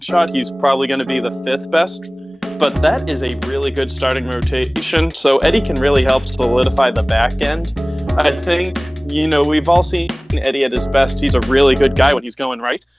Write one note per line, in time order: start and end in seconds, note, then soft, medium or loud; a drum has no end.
0.09 1.03 F#3 medium
0.09 1.03 C#4 medium
0.09 1.03 G#4 medium
0.09 1.04 A4 medium
0.09 1.04 E5 loud
1.07 2.33 F#3 medium
1.07 2.33 C#4 medium
1.07 2.34 G#4 medium
1.07 2.34 A4 medium
1.07 2.34 E5 medium
2.43 2.74 F#3 medium
2.43 2.73 C#4 medium
2.43 2.74 G#4 medium
2.43 2.75 A4 medium
2.43 2.75 E5 medium
2.43 snare medium
2.63 snare medium
2.74 4.39 D#2 loud
2.74 4.93 D#3 medium
2.74 4.93 C#4 medium
2.74 4.93 F4 medium
2.74 4.94 F#4 medium
2.74 4.94 D#5 medium
2.74 kick loud
2.74 closed hi-hat medium
2.98 closed hi-hat soft
3.09 closed hi-hat medium
3.31 closed hi-hat medium
3.42 snare loud
3.42 closed hi-hat medium
3.63 closed hi-hat medium
3.76 closed hi-hat medium
3.97 closed hi-hat medium
4.10 closed hi-hat medium
4.32 closed hi-hat medium
4.42 4.71 C#2 medium
4.42 kick medium
4.42 closed hi-hat medium
4.64 closed hi-hat medium
4.76 snare loud
4.76 closed hi-hat medium
4.97 kick medium
4.97 closed hi-hat medium
5.10 closed hi-hat medium
5.32 closed hi-hat soft
5.42 6.59 F#1 loud
5.42 6.36 F#3 medium
5.42 6.36 C#4 medium
5.42 6.37 G#4 medium
5.42 6.37 A4 medium
5.42 6.37 E5 loud
5.42 closed hi-hat medium
5.65 closed hi-hat soft
5.76 closed hi-hat medium
5.96 kick loud
5.96 closed hi-hat medium
6.09 snare loud
6.09 closed hi-hat medium
6.29 closed hi-hat medium
6.40 7.66 F#3 medium
6.40 7.67 C#4 medium
6.40 7.67 G#4 medium
6.40 7.67 A4 medium
6.40 7.68 E5 medium
6.40 closed hi-hat medium
6.63 6.74 A1 loud
6.63 kick medium
6.63 closed hi-hat medium
6.77 closed hi-hat medium
6.96 kick medium
6.96 closed hi-hat medium
7.09 7.38 F#1 medium
7.09 kick medium
7.09 closed hi-hat medium
7.30 closed hi-hat medium
7.43 7.72 A1 medium
7.43 snare loud
7.43 closed hi-hat medium
7.65 closed hi-hat soft
7.76 8.05 D2 medium
7.76 8.07 F#3 medium
7.76 8.06 C#4 medium
7.76 8.08 G#4 medium
7.76 8.08 A4 medium
7.76 8.08 E5 medium
7.76 closed hi-hat medium
7.98 closed hi-hat soft
8.07 9.72 D#2 loud
8.07 10.26 D#3 medium
8.07 10.26 C#4 medium
8.07 10.27 F4 medium
8.07 10.27 F#4 medium
8.07 10.27 D#5 loud
8.07 kick loud
8.07 closed hi-hat medium
8.32 closed hi-hat soft
8.43 closed hi-hat medium
8.64 closed hi-hat medium
8.75 snare loud
8.75 closed hi-hat medium
8.96 closed hi-hat medium
9.09 closed hi-hat medium
9.31 closed hi-hat medium
9.44 closed hi-hat medium
9.65 closed hi-hat medium
9.76 10.05 C#2 medium
9.76 kick medium
9.76 closed hi-hat medium
9.97 closed hi-hat medium
10.09 snare loud
10.09 closed hi-hat medium
10.30 kick medium
10.30 closed hi-hat medium
10.44 closed hi-hat medium
10.65 closed hi-hat soft
10.75 11.93 F#1 loud
10.75 11.69 F#3 medium
10.75 11.70 C#4 medium
10.75 11.70 G#4 medium
10.75 11.70 A4 medium
10.75 11.70 E5 loud
10.75 closed hi-hat medium
10.98 closed hi-hat soft
11.10 closed hi-hat medium
11.29 kick loud
11.29 closed hi-hat medium
11.42 snare loud
11.42 closed hi-hat medium
11.63 closed hi-hat medium
11.73 12.21 F#3 medium
11.73 12.21 C#4 medium
11.73 12.21 G#4 medium
11.73 12.21 A4 medium
11.73 12.21 E5 medium
11.73 closed hi-hat medium
11.96 12.08 A1 loud
11.96 kick medium
11.96 closed hi-hat medium
12.10 closed hi-hat medium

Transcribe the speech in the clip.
shot. He's probably going to be the fifth best, but that is a really good starting rotation. So Eddie can really help solidify the back end. I think you know we've all seen Eddie at his best. He's a really good guy when he's going right.